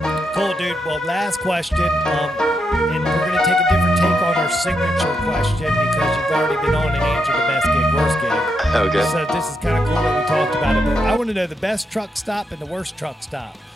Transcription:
Already playing: D#2
0.03 C#4 D#4 G#4 A#4 D#5
0.36 C#4 D#4 G#4 A#4 C#5
0.69 B4
1.71 D#2 D#5
2.05 C#4 D#4 F#4 A#4 C#5
2.39 C#4 D#4 F#4 A#4
2.58 G#4
2.71 D#2 A#4
2.88 B4
3.04 C#4 D#4 F#4 A#4 C#5
3.21 D#5
3.35 C#4 D#4 F#4 A#4 F#5
3.67 F2 D#5
4.02 B3 D#4 F4 G#4
4.32 B3 D#4 F4 F5
4.37 G#4
4.65 F2 C#5
4.76 B4 C#5
4.97 B3 D#4 F4 G#4 B4
5.18 F1
5.32 G#1 B3 D#4 F4 G#4
5.52 A#1
5.64 A#1 D#5
5.98 A#3 D#4 C#5
6.02 F#4 A#4
6.31 A#3 A#4
6.35 D#4 F#4 A#4
6.49 G#4
6.64 A#1 A#4
6.81 F5
6.97 A#3 D4 F4 D5
7.02 A#4
7.13 D#5 F5
7.28 F5
7.33 A#3 D4 F4 A#4
7.61 D#2 D#5
7.96 A#3 D#4 F#4 A#4 C#5
8.29 A#3 D#4 F#4 A#4 B4
8.46 A#4
8.55 C#5
8.63 D#2 D#5
8.97 A#3 D#4 F#4 A#4
9.29 A#3 D#4 F#4 A#4
9.63 G#1 G#4
9.69 B3
9.84 D#4 B4
9.95 B3 D#4 F#4 G#4
10.00 F#4 D#5
10.28 B3 D#4 F#4 G#4 C#5
10.34 F#4
10.49 D#4 B4
10.64 F1 D#4 C5
10.83 D4 B4
10.96 C4 D#4 F4 A4
11.00 C4

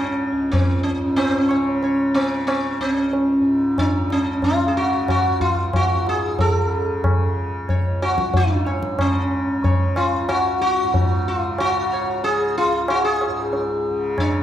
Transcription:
Already playing: C#2 G#2 C#3 C#4
0.32 C#2
0.52 C4, tabla tin, tabla ge
0.83 C#4
0.94 G#2
1.16 C4, tabla na
1.42 C#4
1.50 C#3 C#5, tabla na
1.83 C#5, tabla tin
2.14 C#3 C4, tabla na
2.47 C4, tabla na
2.79 C#2 C4
2.92 C#4
3.13 tabla tin
3.41 G#2
3.78 D4, tabla na, tabla ge
4.01 C#3
4.10 C#4, tabla te
4.42 F4, tabla tin, tabla ge
4.63 C#3
4.68 G#4
4.77 F#4
5.08 F#4, tabla na, tabla ge
5.27 C#2
5.41 F4, tabla ge
5.73 F#4, tabla na, tabla ge
5.89 G#2
6.07 G#4, tabla te
6.39 A4, tabla tin, tabla ge
6.50 C#3
7.04 tabla na, tabla ge
7.10 C#3
7.69 C#5, tabla tin, tabla ge
7.74 C#2
8.02 F#4, tabla na
8.18 tabla ke
8.34 G#2 D4, tabla tin, tabla ge
8.67 C#5, tabla na
8.82 tabla ke
8.98 C#3 C#4, tabla na, tabla ge
9.59 C#3
9.64 C#5, tabla tin, tabla ge
9.96 F4, tabla na
10.20 C#2
10.29 F#4, tabla na
10.62 F#4
10.83 G#2
10.94 tabla tin, tabla ge
11.28 F4
11.42 C#3
11.58 F#4, tabla na
11.93 C#5
12.03 C#3
12.24 G#4, tabla tin
12.58 F4
12.65 C#2
12.88 F#4, tabla na
13.05 G#4
13.21 tabla na
13.28 G#2
13.53 tabla tin
13.91 C#3
14.18 D4 C#5, tabla na, tabla ge

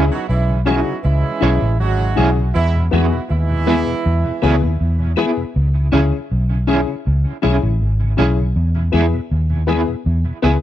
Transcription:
Already playing: E4 G#4
0.10 C#3 F#3 B3 D#4 F#4
0.28 B1 E3 G#3 C#4 E4
0.49 C#3
0.65 E3 F#3 G#3 B3 C#4 D#4 E4 F#4 G#4
0.86 C#3
1.03 C#2 E3 G#3 C#4 E4
1.24 C#3
1.40 B1 E3 G#3 C#4 E4 G#4
1.61 A1 C#3 E4 G#4
1.80 G#1 F#3 G#3 C#4 F#4
1.99 C#3
2.16 B1 E3 G#3 C#4 E4 G#4
2.36 C#3
2.54 E2 E3 G#3 B3 E4
2.74 E2 B2
2.91 E2 E3 F#3 G#3 B3 D#4 E4 F#4 G#4
3.12 E2 B2
3.29 D#2 E3 G#3 B3 E4
3.49 E2 B2
3.67 E3 G#3 B3 E4 G#4
3.86 E2 B2
4.06 E2
4.24 E2 B2
4.42 C#2 C#3 E3 F#3 G#3 A3 B3 C#4 E4 G#4
4.61 D#2 E2 B2 E4 G#4
4.81 E2
4.99 E2 B2
5.16 E3 G#3 B3 E4 G#4
5.37 E2 B2
5.56 C#2
5.74 C#3
5.92 C#2 E3 G#3 C#4 E4 G#4
6.12 C#3
6.32 B1
6.50 C#3
6.67 E3 G#3 C#4 E4 G#4
6.88 C#3
7.07 C#2
7.25 C#3
7.42 B1 E3 G#3 C#4 E4 G#4
7.62 A1 C#3 E4 G#4
7.82 G#1
8.01 C#3
8.17 B1 E3 G#3 C#4 E4 G#4
8.39 C#3
8.56 E2
8.75 E2 B2
8.92 E2 E3 G#3 B3 E4 G#4
9.13 E2 B2
9.31 D#2
9.50 E2 B2
9.67 E3 G#3 B3 E4 G#4
9.88 E2 B2
10.06 E2
10.25 E2 B2
10.42 C#2 E3 G#3 B3 E4 G#4

